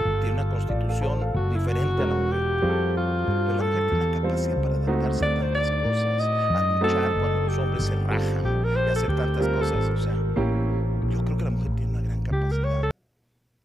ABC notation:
X:1
M:4/4
L:1/16
Q:"Swing 16ths" 1/4=93
K:Gmix
V:1 name="Alto saxophone"
A2 z6 ^F E F4 G2- | G2 F4 A4 z6 | d c d4 _e4 A4 G2- | G2 z2 G _B c A G2 B A2 z3 |
z12 G _B ^c A |]
V:2 name="Upright piano"
z4 [Fd] [Af] [ca] [Af]2 z3 [^G,^C^F^A]2 z2 | [G,CF^GA]6 z4 [=G,CFc]2 z2 [A,C_E^F]2 | z8 z2 [A,C_E^F]2 z4 | z2 [G,CFA]2 z6 [G,CFG]2 z4 |
[_B,^CEG]2 z12 z2 |]
V:3 name="Fretless electric bass" clef=bass
G,,,4 A,,,4 ^F,,,4 E,,,4 | F,,4 G,,4 E,,4 ^C,,4 | D,,4 A,,4 ^F,,4 ^F,,,4 | G,,,4 _B,,,4 D,,4 ^G,,,4 |
A,,,4 _B,,,4 A,,,4 ^C,,4 |]